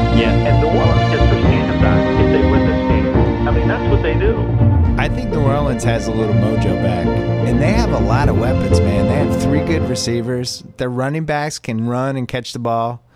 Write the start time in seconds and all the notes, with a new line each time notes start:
Already playing: F3 A#3 F4 F5
0.01 A#1 D4
0.11 A#2 D4, taiko
0.23 A#1 A#2 D4
0.34 A#2 D4
0.46 A#1 A#2 D4, taiko
0.70 A#1 A#2 D4 F4 D5
0.83 A#2 D4, taiko
0.94 A#2 D4
0.98 A#1
1.19 A#1 A#2 D4, taiko
1.31 A#2 D4
1.43 D#2 D#3 G3 C4 D#4 G4 D#5, taiko
1.55 D#3 C4
1.68 D#2 D#3 C4
1.79 D#3 C4, taiko
1.91 D#2 D#3 C4
2.04 D#3 C4
2.16 D#2 D#3 C4, taiko
2.40 D#2 D#3 C4 C5
2.53 D#3 C4, taiko
2.65 D#2 D#3 C4
2.89 D#2 D#3 C4, taiko
3.01 D#3 C4
3.13 A#1 A#2 F3 D4 F4 A#4, taiko
3.26 A#2 D4
3.39 A#1 A#2 D4
3.51 A#2 D4, taiko
3.63 A#1 A#2 D4
3.76 A#2 D4
3.87 A#1 A#2 D4, taiko
4.12 A#1 A#2 D4
4.23 A#2 D4, taiko
4.34 A#1 A#2 D4
4.49 taiko low-mid
4.58 A#1 A#2 D4, taiko low-mid
4.71 A#2 D4, taiko low
4.82 A#2 F3 A#3 D4 A#4 D5 F5, impact
4.86 A#1 F2, taiko
4.96 A#2 F4
5.06 A#2 D4
5.11 A#1
5.32 A#1 A#2 A#4
5.45 A#2 F4
5.57 A#1 A#2 D4, taiko
5.68 A#2 A#4
5.81 A#1 A#2 F4
5.94 A#2 D4
6.06 A#1 A#2 F4
6.19 A#2 A#4
6.31 A#1 A#2 F4
6.44 A#2 D4
6.55 A#1 A#2 A#4
6.68 A#2 F4
6.79 A#1 A#2 D4
7.03 A#1 A#2 A#4
7.15 A#2 F4
7.28 A#1 A#2 D4
7.40 A#2 A#4
7.51 A#1 A#2 F4
7.64 A#2 D4
7.75 A#1 A#2 F4
7.87 A#2 A#4
7.98 A#1 A#2 F4
8.10 A#2 D4
8.22 F1 F2 F3 A3 C4 A4 C5 F5, taiko
8.35 F2 F4
8.46 F1 F2 C4
8.70 F1 F2 A4
8.83 F2 F4
8.95 F1 F2 C4
9.07 F2 A4
9.19 F1 F2 F4
9.30 F2 C4
9.43 F1 F2 F4
9.54 F2 A4
9.68 F1 F2 F4
9.79 F2 C4